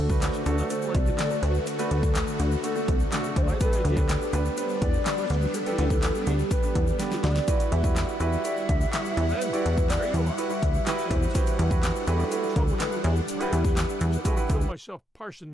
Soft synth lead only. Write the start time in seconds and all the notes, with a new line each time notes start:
0.00 A4
0.47 B4
0.71 C5
0.95 D5
1.43 B4
1.67 A4
2.40 F#4
2.64 A4
3.37 C5
3.42 D5
3.49 C5
3.61 B4
3.85 A4
4.34 B4
4.58 C5
4.82 D5
5.30 B4
5.55 A4
6.27 G4
6.51 B4
7.24 D5
7.72 E5
8.21 E5
9.41 B4
9.90 D5
10.14 E5
11.11 C5
11.59 B4
12.08 A4
12.80 B4
13.05 G4